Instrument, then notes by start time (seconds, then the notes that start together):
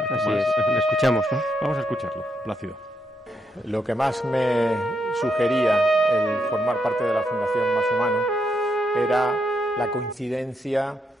trumpet
0.03 D#5
1.27 C#5
3.97 A#4
5.23 D#5
6.26 C#5
6.50 D#5
6.73 B4
7.01 C#5
7.26 B4
8.29 G#4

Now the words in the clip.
Así es, le escuchamos, ¿no? Vamos a escucharlo, Plácido. Lo que más me sugería el formar parte de la Fundación Más Humano era la coincidencia